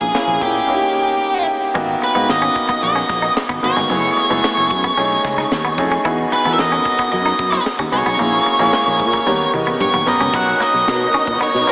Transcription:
Already playing: A#3 C#4 E4 G#4
0.01 A#1, kick, closed hi-hat
0.14 A#3 C#4 E4 G#4, snare
0.27 A#1, closed hi-hat
0.40 A#2 A#3 C#4 E4 G4 G#4, kick, closed hi-hat
0.55 closed hi-hat
0.67 A#3 C#4 D#4 E4
0.74 G4
1.74 G#1 G#3 A#3 B3 D#4 F#4, kick, crash
1.88 closed hi-hat
2.01 B4, muted clean electric guitar stroke, closed hi-hat
2.14 G#2 A#3 B3 D#4 F#4, closed hi-hat
2.29 G#1 D#5, snare
2.42 C#4, closed hi-hat
2.56 muted clean electric guitar stroke, kick, closed hi-hat
2.69 B3, kick, closed hi-hat
2.82 A#1 D#5, closed hi-hat
2.95 C#4, snare, closed hi-hat
3.09 A#1, muted clean electric guitar stroke, kick, snare, closed hi-hat
3.22 D#4, closed hi-hat
3.37 snare
3.49 G#1 B3, kick, closed hi-hat
3.62 G#1 A#3 B3 D#4 F#4 C#5, muted clean electric guitar stroke, open hi-hat
3.76 G1 G#3, snare, closed hi-hat
3.89 F#1 F#3 A3 B3 E4 G#4, closed hi-hat
4.03 closed hi-hat
4.17 muted clean electric guitar stroke, closed hi-hat
4.30 F#1 G#3 A3 B3 E4 G#4, closed hi-hat
4.44 A3, snare
4.57 F#1, muted clean electric guitar stroke, closed hi-hat
4.71 F#2, kick, closed hi-hat
4.84 B3, kick, closed hi-hat
4.97 B1 A3 C#4 D#4 G#4, closed hi-hat
5.11 closed hi-hat
5.25 C#2, muted clean electric guitar stroke, kick, snare, closed hi-hat
5.38 D#4, snare, closed hi-hat
5.52 D#2, snare
5.64 B3, closed hi-hat
5.78 F2 A3 C#4 D#4 G#4, muted clean electric guitar stroke, kick, open hi-hat
5.91 C#4, closed hi-hat
6.05 E2 B3 D#4 E4 F#4 G#4, kick, closed hi-hat
6.18 closed hi-hat
6.31 B4, muted clean electric guitar stroke, closed hi-hat
6.45 E3 B3 D#4 F#4 A4, closed hi-hat
6.53 A#4 E5
6.59 E2 D#5, snare
6.72 C#4, closed hi-hat
6.85 muted clean electric guitar stroke, kick, closed hi-hat
6.99 B3, kick, closed hi-hat
7.12 F#2 D#5, closed hi-hat
7.25 D#4, snare, closed hi-hat
7.39 F#2, muted clean electric guitar stroke, kick, snare, closed hi-hat
7.52 E4, snare, closed hi-hat
7.66 snare
7.79 D#2 C#4, kick, closed hi-hat
7.92 C2 B3 D#4 F#4 G#4 C#5, muted clean electric guitar stroke, open hi-hat
8.06 B1 B3, closed hi-hat
8.18 A#1 A#3 C#4 E4 G#4, closed hi-hat
8.32 closed hi-hat
8.46 muted clean electric guitar stroke, closed hi-hat
8.59 A#1 A#3 C#4 E4 G#4, closed hi-hat
8.73 G#3, snare
8.86 A#1, muted clean electric guitar stroke, closed hi-hat
9.00 A#2, kick, closed hi-hat
9.13 A#3, kick, closed hi-hat
9.26 D#2 G3 B3 C#4 G4 A#4, high tom
9.53 E2 D#5, muted clean electric guitar stroke, mid tom
9.67 B3
9.80 G2 C#5 G5, mid tom
9.94 D#2 B3, mid tom
10.06 B3 C#4 G4 A#4 D#5 B5, muted clean electric guitar stroke, floor tom
10.20 C#2 C#4, floor tom
10.33 B1 A#3 B3 C#4 D#4 F#4 A#4 F#5, kick, crash
10.47 muted clean electric guitar stroke
10.60 A#3 D#5, closed hi-hat
10.74 B1
10.87 B2, snare, closed hi-hat
11.14 C#4, closed hi-hat
11.27 A#2, kick
11.40 B3 C#5, muted fretless electric bass stroke, closed hi-hat
11.54 B2, snare
11.67 C#4 D4 F#4 A#4, muted clean electric guitar stroke, snare, closed hi-hat

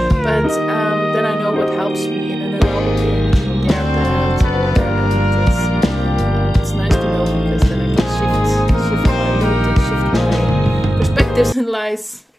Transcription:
Already playing: A#2 D3 F3 A#3 D4 F4 A#4 C5
0.10 D2 A#4, kick, closed hi-hat
0.44 D#3 G3 D#4 G4 A#4
0.49 G4 D#5
1.53 D#4 F#4 C5
1.61 G4
2.59 G#1 G#2 G#3 A#3 C4 D#4 G4 G#4 A#4 C5, kick, crash
2.97 closed hi-hat
3.33 C2, kick, snare, closed hi-hat
3.67 D2 D3 F#3 C4 D4 F#4 A4 C5 D5, snare, closed hi-hat
3.71 A4
4.05 F1, closed hi-hat
4.40 F#1 B3 B4, kick, closed hi-hat
4.75 G1 G2 F3 A#3 D4 F4 G4 D5, kick, closed hi-hat
4.79 A#3 D4 F4 A#4
5.11 closed hi-hat
5.46 A#1, kick, closed hi-hat
5.82 C2 A#3 D4 F4 G4 D5, snare, closed hi-hat
5.87 G3 A#3 D4 G4
6.18 G1, closed hi-hat
6.54 G#1, kick, closed hi-hat
6.90 A1 A2 A3 D#4 F4 G4 C5, kick, closed hi-hat
7.26 closed hi-hat
7.62 C2, kick, snare, closed hi-hat
7.96 A#1 C3 D#3 G#3 A#3 C4 D4 D#4 F4 G#4 C5, snare, closed hi-hat
8.03 D#4
8.34 G#1, closed hi-hat
8.68 A1 A#3 A#4, kick, closed hi-hat
9.04 A#1 A#2 D#3 G3 C4 D#4 G4 A#4 C5, kick, closed hi-hat
9.08 D#4 G4
9.41 A#3 A#4, closed hi-hat
9.76 C2 A#3 A#4, kick, closed hi-hat
10.12 A#1 A#2 G#3 A#3 C4 D#4 F4 G#4 C5, snare
10.31 snare
10.47 F#1, high tom
10.66 mid tom
10.83 G1, mid tom
11.02 floor tom
11.18 G#1 G#2 D#3 A#3 D#4 G4 G#4 B4, kick, closed hi-hat
11.28 C5

